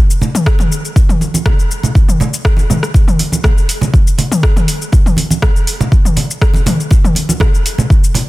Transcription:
0.10 shaker
0.21 muted conga, low conga, shaker
0.35 mid tom, shaker
0.46 kick, cross-stick, shaker
0.59 mid tom, muted conga, shaker
0.72 shaker
0.85 shaker
0.96 kick, muted conga, shaker
1.09 mid tom, shaker
1.21 high conga, shaker
1.34 high conga, shaker
1.46 kick, cross-stick, muted conga, low conga, shaker
1.59 shaker
1.71 shaker
1.83 muted conga, low conga, shaker
1.95 kick, high conga, shaker
2.09 mid tom, shaker
2.20 muted conga, low conga, shaker
2.34 shaker
2.45 kick, cross-stick
2.57 muted conga, high conga, shaker
2.70 mid tom, low conga, shaker
2.83 cross-stick, shaker
2.94 kick, muted conga, shaker
3.08 mid tom, shaker
3.19 open hi-hat, high conga, shaker
3.32 high conga, shaker
3.43 kick, cross-stick, muted conga, low conga, shaker
3.58 shaker
3.69 open hi-hat, shaker
3.81 muted conga, low conga, shaker
3.94 kick, high conga, shaker
4.07 shaker
4.18 open hi-hat, muted conga, low conga, shaker
4.32 mid tom, shaker
4.43 kick, cross-stick, shaker
4.56 mid tom, muted conga, shaker
4.68 open hi-hat, shaker
4.82 shaker
4.92 kick, muted conga, shaker
5.06 mid tom, shaker
5.17 open hi-hat, high conga, shaker
5.30 high conga, shaker
5.42 kick, cross-stick, muted conga, low conga, shaker
5.56 shaker
5.67 open hi-hat, shaker
5.81 muted conga, low conga, shaker
5.92 kick, high conga, shaker
6.05 mid tom, shaker
6.17 open hi-hat, muted conga, low conga, shaker
6.31 shaker
6.42 kick, cross-stick, shaker
6.54 muted conga, high conga, shaker
6.66 open hi-hat, mid tom, low conga, shaker
6.80 shaker
6.91 kick, muted conga, shaker
7.04 mid tom, shaker
7.15 open hi-hat, high conga, shaker
7.29 high conga, shaker
7.40 kick, cross-stick, muted conga, low conga, shaker
7.55 shaker
7.66 open hi-hat, shaker
7.78 muted conga, low conga, shaker
7.90 kick, high conga, shaker
8.04 shaker
8.14 open hi-hat, muted conga, low conga, shaker

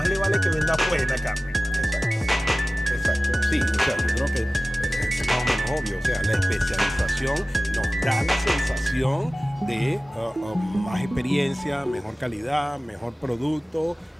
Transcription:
0.05 F#1 G#6, closed hi-hat
0.15 closed hi-hat
0.24 A2, closed hi-hat
0.34 F#2 F#6, closed hi-hat
0.42 G#6, closed hi-hat
0.52 E1, closed hi-hat
0.61 E1 F#6, closed hi-hat
0.67 closed hi-hat
0.74 closed hi-hat
0.80 G#6, clap, closed hi-hat
0.90 G#1, closed hi-hat
0.99 F#1, closed hi-hat
1.08 A6, closed hi-hat
1.17 closed hi-hat
1.27 closed hi-hat
1.36 closed hi-hat
1.55 A1 G#6, closed hi-hat
1.65 closed hi-hat
1.74 closed hi-hat
1.84 A1 A6, closed hi-hat
1.92 B6, closed hi-hat
2.02 A2, closed hi-hat
2.11 C#7, open hi-hat
2.21 A1
2.30 B6, clap, closed hi-hat
2.40 closed hi-hat
2.49 A1, clap, closed hi-hat
2.59 A6, closed hi-hat
2.67 closed hi-hat
2.77 closed hi-hat
2.86 G#6, closed hi-hat
3.05 C#2 G#6, closed hi-hat
3.15 closed hi-hat
3.24 closed hi-hat
3.33 C#2 F#6, closed hi-hat
3.42 G#6, closed hi-hat
3.52 closed hi-hat
3.61 C#2 F#6, closed hi-hat
3.67 closed hi-hat
3.74 closed hi-hat
3.80 G#6, clap, closed hi-hat
3.90 closed hi-hat
3.99 C#2, closed hi-hat
4.08 A6, closed hi-hat
4.17 closed hi-hat
4.27 closed hi-hat
4.36 closed hi-hat
4.55 E1 G#6, closed hi-hat
4.65 closed hi-hat
4.74 closed hi-hat
4.83 E1 A6, closed hi-hat
4.92 B6, closed hi-hat
5.02 E1, closed hi-hat
5.11 C#7, closed hi-hat, open hi-hat
5.17 E1, closed hi-hat
5.23 closed hi-hat
5.30 B6, clap
5.40 closed hi-hat
5.48 E1, clap, closed hi-hat
5.58 A6, closed hi-hat
5.67 closed hi-hat
5.77 closed hi-hat
5.86 closed hi-hat
6.05 F#1 G#6, closed hi-hat
6.15 closed hi-hat
6.24 A2, closed hi-hat
6.33 F#2 F#6, closed hi-hat
6.42 G#6, closed hi-hat
6.52 E1, closed hi-hat
6.61 E1 F#6, closed hi-hat
6.67 closed hi-hat
6.74 closed hi-hat
6.80 G#6, clap, closed hi-hat
6.90 G#1, closed hi-hat
6.99 F#1, closed hi-hat
7.08 A6, closed hi-hat
7.17 closed hi-hat
7.27 closed hi-hat
7.36 closed hi-hat
7.55 A1 G#6, closed hi-hat
7.65 closed hi-hat
7.74 closed hi-hat
7.84 A1 A6, closed hi-hat
7.92 B6, closed hi-hat
8.02 A2, closed hi-hat
8.11 C#7, open hi-hat
8.21 A1
8.30 B6, clap, closed hi-hat
8.40 closed hi-hat
8.48 A1, clap, closed hi-hat
8.58 A6, closed hi-hat
8.67 closed hi-hat
8.77 closed hi-hat
8.86 G#6, closed hi-hat
9.04 C#3 G#5, closed hi-hat
9.15 closed hi-hat
9.24 E3, closed hi-hat
9.33 F#5, closed hi-hat
9.42 C#3 G#5, closed hi-hat
9.52 closed hi-hat
9.61 G#3 F#5, closed hi-hat
9.67 closed hi-hat
9.74 closed hi-hat
9.80 C#3 G#5, closed hi-hat
9.90 closed hi-hat
9.99 closed hi-hat
10.08 A5, closed hi-hat
10.17 closed hi-hat
10.27 closed hi-hat
10.36 E4, closed hi-hat
10.54 F#3 G#5, closed hi-hat
10.65 closed hi-hat
10.74 G#3, closed hi-hat
10.83 A5, closed hi-hat
10.92 F#3 B5, closed hi-hat
11.02 closed hi-hat
11.11 B3 C#6, closed hi-hat
11.17 closed hi-hat
11.24 closed hi-hat
11.30 F#3 B5, closed hi-hat
11.40 closed hi-hat
11.49 closed hi-hat
11.58 A5, closed hi-hat
11.67 closed hi-hat
11.77 closed hi-hat
11.86 F#4, closed hi-hat

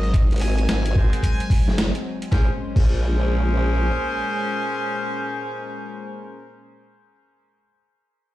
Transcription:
Already playing: G#1 F#3 G#3 C4
0.03 D#5
0.14 kick, closed hi-hat
0.31 G#1, closed hi-hat
0.33 closed hi-hat
0.36 closed hi-hat
0.38 closed hi-hat
0.40 G#5, cross-stick, closed hi-hat, open hi-hat
0.57 G#5, closed hi-hat
0.69 G#1, snare, closed hi-hat
0.86 closed hi-hat
0.95 F#4 G#4 A#4 C5, kick
1.13 closed hi-hat
1.23 G#5, kick, closed hi-hat
1.40 closed hi-hat
1.50 kick, open hi-hat
1.68 F#1, snare
1.78 snare, closed hi-hat
1.95 closed hi-hat
2.22 closed hi-hat
2.32 A#1 A#2 G#3 C#4 G#4 A#4 C5, kick, snare
2.76 A#1 C#4 G#4 A#4 C5, kick, crash

